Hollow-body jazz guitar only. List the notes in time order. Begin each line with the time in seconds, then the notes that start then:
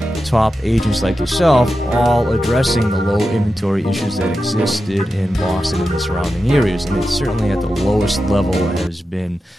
0.01 G3 A#3 D#4
1.53 G3 A#3 D#4
1.91 G3 B3 F4 A#4
2.66 G3 B3 F4 A#4
3.20 G3 B3 F4 A#4
4.20 G3 B3 F4 A#4
4.58 G3 B3 F4 A#4
6.49 F3 C4 D#4 G#4
8.01 G3 A#3 D#4
8.52 G3 A#3 D#4